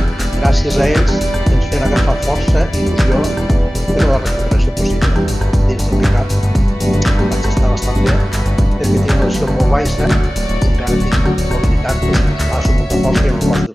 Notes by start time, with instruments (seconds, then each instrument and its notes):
Already playing: analog synth bass E2, violin section G3 E4 D5
0.08 closed hi-hat, tambourine
0.19 analog synth bass E1, clap, open hi-hat, tambourine, shaker
0.33 analog synth bass E1, closed hi-hat, tambourine, shaker
0.45 analog synth bass E2, kick, closed hi-hat, tambourine, shaker
0.58 closed hi-hat
0.70 analog synth bass E1, reed electric piano E3 G3 B3 D4 G4, open hi-hat, tambourine, shaker
0.83 analog synth bass E1, closed hi-hat, tambourine, shaker
0.96 analog synth bass E2, kick, clap, closed hi-hat, tambourine, shaker
1.08 reed electric piano E3 G3 B3 D4 G4, cross-stick, closed hi-hat, tambourine
1.21 analog synth bass E1, open hi-hat, tambourine, shaker
1.34 analog synth bass E1, cross-stick, shaker
1.46 analog synth bass E2, kick, closed hi-hat, tambourine, shaker
1.72 analog synth bass E1, open hi-hat, tambourine, shaker
1.85 analog synth bass E1, reed electric piano E3 G3 B3 D4 G4, tambourine, shaker
1.97 analog synth bass E2, kick, clap, closed hi-hat, tambourine, shaker
2.10 closed hi-hat, tambourine
2.22 analog synth bass E1, open hi-hat, tambourine, shaker
2.35 analog synth bass E1, closed hi-hat, tambourine, shaker
2.48 analog synth bass E2, kick, closed hi-hat, tambourine, shaker
2.61 closed hi-hat
2.73 analog synth bass E1, reed electric piano E3 G3 B3 D4 G4, open hi-hat, tambourine, shaker
2.86 analog synth bass E1, closed hi-hat, tambourine, shaker
2.99 analog synth bass E2, kick, clap, closed hi-hat, tambourine, shaker
3.12 reed electric piano E3 G3 B3 D4 G4, cross-stick, closed hi-hat, tambourine
3.24 analog synth bass E1, open hi-hat, tambourine, shaker
3.37 analog synth bass E1, cross-stick, tambourine, shaker
3.50 analog synth bass E2, kick, closed hi-hat, tambourine, shaker
3.75 analog synth bass E1, open hi-hat, tambourine, shaker
3.88 analog synth bass E1, reed electric piano E3 G3 B3 D4 G4, tambourine, shaker
4.00 analog synth bass E2, kick, clap, closed hi-hat, tambourine, shaker
4.13 closed hi-hat, tambourine
4.26 analog synth bass E1, clap, open hi-hat, tambourine, shaker
4.39 analog synth bass E1, closed hi-hat, tambourine, shaker
4.51 analog synth bass E2, kick, closed hi-hat, tambourine, shaker
4.64 closed hi-hat
4.77 analog synth bass E1, reed electric piano E3 G3 B3 D4 G4, open hi-hat, tambourine, shaker
4.90 analog synth bass E1, closed hi-hat, tambourine, shaker
5.02 analog synth bass E2, kick, clap, closed hi-hat, tambourine, shaker
5.15 reed electric piano E3 G3 B3 D4 G4, cross-stick, closed hi-hat, tambourine
5.27 analog synth bass G1, violin section A3 F#4 B4, open hi-hat, tambourine, shaker
5.41 analog synth bass G1, cross-stick, tambourine, shaker
5.53 analog synth bass G2, kick, closed hi-hat, tambourine, shaker
5.79 analog synth bass G1, open hi-hat, tambourine, shaker
5.91 analog synth bass G1, reed electric piano F#3 A3 B3 D4 G4, tambourine, shaker
6.04 analog synth bass G2, kick, clap, closed hi-hat, tambourine, shaker
6.17 closed hi-hat, tambourine
6.29 analog synth bass G1, open hi-hat, tambourine, shaker
6.43 analog synth bass G1, closed hi-hat, tambourine, shaker
6.55 analog synth bass G2, kick, closed hi-hat, tambourine, shaker
6.68 closed hi-hat
6.80 analog synth bass G1, reed electric piano F#3 A3 B3 D4 G4, open hi-hat, tambourine, shaker
6.93 analog synth bass G1, closed hi-hat, tambourine, shaker
7.06 analog synth bass G2, kick, clap, closed hi-hat, tambourine, shaker
7.19 reed electric piano F#3 A3 B3 D4 G4, cross-stick, closed hi-hat, tambourine
7.32 analog synth bass G1, open hi-hat, tambourine, shaker
7.44 analog synth bass G1, cross-stick, tambourine, shaker
7.57 analog synth bass G2, kick, closed hi-hat, tambourine, shaker
7.82 analog synth bass G1, open hi-hat, tambourine, shaker
7.95 analog synth bass G1, reed electric piano F#3 A3 B3 D4 G4, shaker
8.07 analog synth bass G2, kick, clap, closed hi-hat, tambourine, shaker
8.20 closed hi-hat, tambourine
8.33 analog synth bass G1, clap, open hi-hat, tambourine, shaker
8.46 analog synth bass G1, closed hi-hat, tambourine, shaker
8.58 analog synth bass G2, kick, closed hi-hat, tambourine, shaker
8.71 closed hi-hat
8.84 analog synth bass G1, reed electric piano F#3 A3 B3 D4 G4, open hi-hat, tambourine, shaker
8.97 analog synth bass G1, closed hi-hat, tambourine, shaker
9.09 analog synth bass G2, kick, clap, closed hi-hat, tambourine, shaker
9.22 reed electric piano F#3 A3 B3 D4 G4, cross-stick, closed hi-hat, tambourine
9.34 analog synth bass G1, open hi-hat, tambourine, shaker
9.47 analog synth bass G1, cross-stick, tambourine, shaker
9.60 analog synth bass D2, violin section F#4 C#5 D5, kick, closed hi-hat, tambourine, shaker
9.85 analog synth bass D1, open hi-hat, tambourine, shaker
9.98 analog synth bass D1, reed electric piano D3 F#3 A3 C#4 F#4, tambourine, shaker
10.11 analog synth bass D2, kick, clap, closed hi-hat, tambourine, shaker
10.23 closed hi-hat, tambourine
10.36 analog synth bass D1, open hi-hat, tambourine, shaker
10.49 analog synth bass D1, closed hi-hat, tambourine, shaker
10.62 analog synth bass D2, kick, closed hi-hat, tambourine, shaker
10.75 closed hi-hat
10.87 analog synth bass D1, reed electric piano D3 F#3 A3 C#4 F#4, open hi-hat, tambourine, shaker
11.00 analog synth bass D1, closed hi-hat, tambourine, shaker
11.13 analog synth bass D2, kick, clap, closed hi-hat, tambourine, shaker
11.25 reed electric piano D3 F#3 A3 C#4 F#4, cross-stick, closed hi-hat, tambourine
11.38 analog synth bass D1, open hi-hat, tambourine, shaker
11.51 analog synth bass D1, cross-stick, tambourine, shaker
11.63 analog synth bass D2, violin section E5, kick, closed hi-hat, tambourine, shaker
11.77 tambourine
11.89 analog synth bass D1, open hi-hat, tambourine, shaker
12.01 analog synth bass D1, reed electric piano D3 F#3 A3 C#4 F#4, closed hi-hat, tambourine, shaker
12.14 analog synth bass D2, kick, clap, closed hi-hat, tambourine, shaker
12.27 closed hi-hat, tambourine
12.40 analog synth bass D1, clap, open hi-hat, tambourine, shaker
12.53 analog synth bass D1, closed hi-hat, tambourine, shaker
12.65 analog synth bass D2, kick, closed hi-hat, tambourine, shaker
12.78 closed hi-hat, tambourine
12.90 analog synth bass D1, reed electric piano D3 F#3 A3 C#4 F#4, open hi-hat, tambourine, shaker
13.03 analog synth bass D1, closed hi-hat, tambourine, shaker
13.16 analog synth bass D2, kick, clap, closed hi-hat, tambourine, shaker
13.29 closed hi-hat, tambourine
13.41 analog synth bass D1, reed electric piano D3 F#3 A3 C#4 A4, open hi-hat, tambourine, shaker
13.54 analog synth bass D1, reed electric piano D3 F#3 A3 F#4, clap, closed hi-hat, shaker